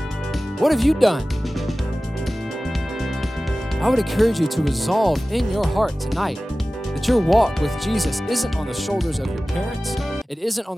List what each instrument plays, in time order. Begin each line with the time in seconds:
Already playing: tonewheel organ B2 D3 G3 A4, horn section G3 D4 B4
0.09 fingered electric bass G1, muted clean electric guitar stroke, closed hi-hat
0.22 clean electric guitar D4 G4 B4, closed hi-hat
0.33 fingered electric bass G2, muted clean electric guitar stroke, kick, snare, tambourine
0.46 muted clean electric guitar stroke, closed hi-hat
0.57 clean electric guitar D4 G4 B4, closed hi-hat
0.70 fingered electric bass D2, muted clean electric guitar stroke, closed hi-hat
0.82 fingered electric bass G2, muted clean electric guitar stroke, kick, closed hi-hat
0.94 clean electric guitar D4 G4 B4
1.06 clean electric guitar D4 G4 B4, closed hi-hat
1.19 fingered electric bass G1, muted clean electric guitar stroke, closed hi-hat
1.30 fingered electric bass A1, muted clean electric guitar stroke, kick, snare, tambourine
1.43 muted clean electric guitar stroke, snare
1.54 fingered electric bass G#1, clean electric guitar D4 G4 B4, snare
1.68 muted clean electric guitar stroke, snare
1.78 fingered electric bass A1, tonewheel organ C3 A3 G4, horn section G3 E4 C5, clean electric guitar C4 G4 B4, kick, closed hi-hat
1.91 muted clean electric guitar stroke, closed hi-hat
2.02 fingered electric bass A1, muted clean electric guitar stroke, closed hi-hat
2.14 clean electric guitar C4 G4 B4, closed hi-hat
2.25 fingered electric bass A2, muted clean electric guitar stroke, kick, snare, tambourine
2.39 muted clean electric guitar stroke, closed hi-hat
2.50 clean electric guitar C4 G4 B4, closed hi-hat
2.63 fingered electric bass E2, muted clean electric guitar stroke, closed hi-hat
2.75 muted clean electric guitar stroke, kick, closed hi-hat
2.88 clean electric guitar C4 G4 B4, closed hi-hat
2.99 fingered electric bass C2, clean electric guitar C4 G4 B4, snare, closed hi-hat
3.12 muted clean electric guitar stroke, closed hi-hat
3.23 muted clean electric guitar stroke, kick, snare, tambourine
3.36 fingered electric bass E2, muted clean electric guitar stroke, closed hi-hat
3.47 fingered electric bass G1, clean electric guitar C4 G4 B4, kick, open hi-hat
3.60 fingered electric bass G#1, muted clean electric guitar stroke, closed hi-hat
3.71 fingered electric bass A1, clean electric guitar C4 G4 B4, tonewheel organ C4, kick, closed hi-hat
3.84 muted clean electric guitar stroke, closed hi-hat
3.95 fingered electric bass A1, muted clean electric guitar stroke, closed hi-hat
4.07 clean electric guitar C4 G4 B4, closed hi-hat
4.19 fingered electric bass A2, muted clean electric guitar stroke, kick, snare, tambourine
4.32 muted clean electric guitar stroke, closed hi-hat
4.42 clean electric guitar C4 G4 B4, closed hi-hat
4.56 fingered electric bass G2, muted clean electric guitar stroke, closed hi-hat
4.67 fingered electric bass A2, muted clean electric guitar stroke, kick, closed hi-hat
4.80 clean electric guitar C4 G4 B4
4.91 clean electric guitar C4 G4 B4, snare, closed hi-hat
5.04 fingered electric bass A1, muted clean electric guitar stroke, closed hi-hat
5.15 fingered electric bass C2, muted clean electric guitar stroke, kick, snare, tambourine
5.28 muted clean electric guitar stroke, closed hi-hat
5.39 fingered electric bass F#1, clean electric guitar C4 G4 B4, kick, open hi-hat
5.53 muted clean electric guitar stroke, closed hi-hat
5.63 fingered electric bass G1, tonewheel organ D3 G3 B3, clean electric guitar D4 G4 B4, kick, closed hi-hat
5.77 muted clean electric guitar stroke
5.87 fingered electric bass G1, muted clean electric guitar stroke, closed hi-hat
6.00 clean electric guitar D4 G4 B4, closed hi-hat
6.12 fingered electric bass G2, muted clean electric guitar stroke, kick, snare, tambourine
6.25 muted clean electric guitar stroke, closed hi-hat
6.35 clean electric guitar D4 G4 B4, closed hi-hat
6.49 fingered electric bass D2, muted clean electric guitar stroke, closed hi-hat
6.60 horn section B3 G4 D5, muted clean electric guitar stroke, kick, closed hi-hat
6.73 clean electric guitar D4 G4 B4, closed hi-hat
6.84 fingered electric bass G1, clean electric guitar D4 G4 B4, snare, closed hi-hat
6.97 muted clean electric guitar stroke, closed hi-hat
7.08 muted clean electric guitar stroke, kick, snare, tambourine
7.21 fingered electric bass B1, muted clean electric guitar stroke
7.33 fingered electric bass F1, clean electric guitar D4 G4 B4, kick, open hi-hat
7.46 fingered electric bass F#1, muted clean electric guitar stroke, closed hi-hat
7.56 fingered electric bass G1, clean electric guitar D4 G4 B4, tonewheel organ F#5, kick, closed hi-hat
7.70 muted clean electric guitar stroke, closed hi-hat
7.81 fingered electric bass G1, muted clean electric guitar stroke, closed hi-hat
7.94 clean electric guitar D4 G4 B4, closed hi-hat
8.05 fingered electric bass G2, muted clean electric guitar stroke, kick, snare, tambourine
8.18 muted clean electric guitar stroke
8.28 clean electric guitar D4 G4 B4, closed hi-hat
8.42 fingered electric bass D2, muted clean electric guitar stroke, closed hi-hat
8.53 fingered electric bass G2, muted clean electric guitar stroke, kick, closed hi-hat
8.66 clean electric guitar D4 G4 B4
8.77 fingered electric bass G2, clean electric guitar D4 G4 B4, snare, closed hi-hat
8.90 fingered electric bass A2, muted clean electric guitar stroke, closed hi-hat
9.01 muted clean electric guitar stroke, kick, high tom, tambourine
9.14 fingered electric bass A1, muted clean electric guitar stroke, mid tom
9.25 fingered electric bass B1, clean electric guitar D4 G4 B4, mid tom
9.38 fingered electric bass G#1, muted clean electric guitar stroke, floor tom
9.49 fingered electric bass A1, tonewheel organ C3 A3 B3 G4, clean electric guitar C4 G4 B4, string section G4 G5, kick, closed hi-hat
9.63 closed hi-hat
9.73 fingered electric bass A1, muted clean electric guitar stroke, closed hi-hat
9.86 clean electric guitar C4 G4 B4, closed hi-hat
9.97 fingered electric bass C2, tenor saxophone D4, muted clean electric guitar stroke, kick, snare, tambourine
10.10 clean electric guitar C4 G4 B4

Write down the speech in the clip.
What have you done? I would encourage you to resolve in your heart tonight that your walk with Jesus isn't on the shoulders of your parents, it isn't on